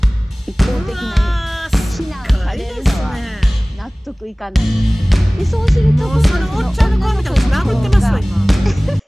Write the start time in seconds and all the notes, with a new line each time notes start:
0.03 kick, closed hi-hat
0.31 open hi-hat
0.59 kick, snare, clap, closed hi-hat
0.88 open hi-hat
1.16 kick, closed hi-hat
1.46 open hi-hat
1.73 kick, snare, clap, closed hi-hat
2.01 open hi-hat
2.29 kick, closed hi-hat
2.58 open hi-hat
2.86 kick, snare, clap, closed hi-hat
3.15 open hi-hat
3.43 kick, crash
4.56 A1, kick, crash
4.83 open hi-hat
5.00 F#1
5.12 kick, snare, clap, closed hi-hat
5.39 E1, open hi-hat
5.67 D2, kick, closed hi-hat
5.85 D3
5.97 open hi-hat
6.13 D2
6.24 kick, snare, clap, closed hi-hat
6.52 A#1, open hi-hat
6.80 B1, kick, closed hi-hat
7.09 open hi-hat
7.24 A1
7.36 kick, snare, clap, closed hi-hat
7.52 B1
7.65 B2, open hi-hat
7.92 G2, kick, closed hi-hat
8.22 open hi-hat
8.36 G2
8.49 G1, kick, snare, clap, closed hi-hat
8.77 G#1, open hi-hat